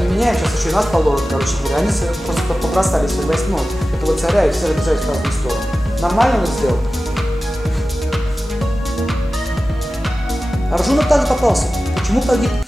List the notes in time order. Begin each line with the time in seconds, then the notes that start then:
Already playing: D#3 G#3 B3 A#4 A#5
0.10 G#3, kick
0.21 C#2, open hi-hat, shaker
0.34 C#2 D#4, closed hi-hat, shaker
0.45 kick, clap, closed hi-hat, shaker
0.58 G#4
0.69 G#1, open hi-hat, shaker
0.82 G#1 G#3, closed hi-hat, shaker
0.93 E3 A#3 C#4 E4 A#4 C#5 C#6, kick, closed hi-hat, shaker
1.17 A#1 C#4, open hi-hat, shaker
1.30 E2 A#3 C#4 E4 A#4, closed hi-hat, shaker
1.41 E4, kick, clap, closed hi-hat, shaker
1.65 A#1 A#4 A#5, open hi-hat, shaker
1.78 A#1, closed hi-hat, shaker
1.89 E4, kick, closed hi-hat, shaker
2.02 A#3, kick
2.13 G#1, open hi-hat, shaker
2.26 G#1 E4, closed hi-hat, shaker
2.37 F#4 F#5, kick, clap, closed hi-hat, shaker
2.50 A#4
2.61 A#1 A#3 C#4 E4 A#4, open hi-hat, shaker
2.74 A#1 A#3, closed hi-hat, shaker
2.85 D#3 F#3 A#3 C#4 D#4 F#4, kick, closed hi-hat, shaker
3.09 A#1 A#3, open hi-hat, shaker
3.22 A#1 A#3 C#4 D#4 G#4, closed hi-hat, shaker
3.33 C#4, kick, clap, closed hi-hat, shaker
3.57 A#1 C#5, clap, open hi-hat, shaker
3.70 A#1, closed hi-hat, shaker
3.81 C#4, kick, closed hi-hat, shaker
3.94 F#3, kick
4.05 F#1, open hi-hat, shaker
4.18 F#1 F#4, closed hi-hat, shaker
4.29 C#4, kick, clap, closed hi-hat, shaker
4.42 D#4
4.53 A#1 F#4, open hi-hat, shaker
4.66 A#1 D#4, closed hi-hat, shaker
4.77 G#3 B3 D#4 G#4 D#5 D#6, kick, closed hi-hat, shaker
5.01 G#1 B3, open hi-hat, shaker
5.14 D#2 G#3 B3 D#4 G#4, closed hi-hat, shaker
5.25 D#4, kick, clap, closed hi-hat, shaker
5.49 G#1 C#5 G#5 C#6, open hi-hat, shaker
5.62 G#1, closed hi-hat, shaker
5.73 D#4, kick, closed hi-hat, shaker
5.86 G#3, kick
5.97 F#1, open hi-hat, shaker
6.10 F#1 D#4, closed hi-hat, shaker
6.21 A#4 A#5, kick, clap, closed hi-hat, shaker
6.34 D#4
6.45 G#1 G#3 B3 D#4 G#4, open hi-hat, shaker
6.58 G#1 G#3, closed hi-hat, shaker
6.69 G#3 B3 D#4 G#4, kick, closed hi-hat, shaker
6.93 D#2 B3, open hi-hat, shaker
7.06 G#1 G#3 B3 D#4 A#4, closed hi-hat, shaker
7.17 D#4, kick, clap, closed hi-hat, shaker
7.41 G#1 G#5, open hi-hat, shaker
7.54 G#1, closed hi-hat, shaker
7.65 D#4, kick, closed hi-hat, shaker
7.78 G#3, kick
7.89 C#2, open hi-hat, shaker
8.02 C#2 D#4, closed hi-hat, shaker
8.13 kick, clap, closed hi-hat, shaker
8.26 D#4
8.37 G#1, open hi-hat, shaker
8.50 G#1 G#3, closed hi-hat, shaker
8.61 E3 A#3 C#4 E4 A#4 C#5 C#6, kick, closed hi-hat, shaker
8.85 A#1 C#4, open hi-hat, shaker
8.98 E2 A#3 C#4 E4 A#4, closed hi-hat, shaker
9.09 E4, kick, clap, closed hi-hat, shaker
9.33 A#1 D#5 A#5 D#6, open hi-hat, shaker
9.46 A#1, closed hi-hat, shaker
9.57 E4, kick, closed hi-hat, shaker
9.70 A#3, kick
9.81 G#1, open hi-hat, shaker
9.94 G#1 E4, closed hi-hat, shaker
10.05 F#5 F#6, kick, clap, closed hi-hat, shaker
10.18 E4
10.29 A#1 A#3 C#4 E4 A#4, open hi-hat, shaker
10.42 A#1 A#3, closed hi-hat, shaker
10.53 D#3 F#3 A#3 C#4 D#4 F#4, kick, closed hi-hat, shaker
10.77 A#1 A#3, open hi-hat, shaker
10.90 A#1 A#3 C#4 D#4 G#4, closed hi-hat, shaker
11.01 C#4, kick, clap, closed hi-hat, shaker
11.25 A#1 C#5, open hi-hat, shaker
11.38 A#1, closed hi-hat, shaker
11.49 C#4, kick, closed hi-hat, shaker
11.62 F#3, kick
11.73 D#2 A#3 C#4 D#4 F#4, open hi-hat, shaker
11.86 D#2 D#4, closed hi-hat, shaker
11.97 kick, clap, closed hi-hat, shaker
12.10 C#4
12.21 A#1 A#3 C#4 D#4 F#4, open hi-hat, shaker
12.34 A#1 C#4, closed hi-hat, shaker
12.45 D#3 G#3 B3 D#4 G#4 D#5 D#6, kick, closed hi-hat, shaker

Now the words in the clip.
не меняем, сейчас еще и нас положат, короче говоря, они просто побросали свои войска, ну, этого царя, и все разбежались в разную сторону. Нормально он их сделал? Арджуна также попался. Почему погиб по